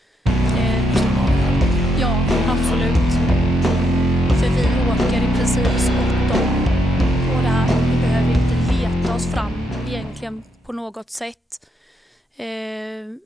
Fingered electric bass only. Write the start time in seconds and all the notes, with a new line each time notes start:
0.27 B0
0.94 C1
1.27 F#1
1.61 F1
2.27 E1
3.29 F1
4.30 F#1
4.64 B0
5.65 B0
6.33 C1
6.66 F#1
7.00 F1
7.68 E1
8.69 F1
9.36 D1
9.70 B0
10.03 D1
10.37 B0
10.69 F1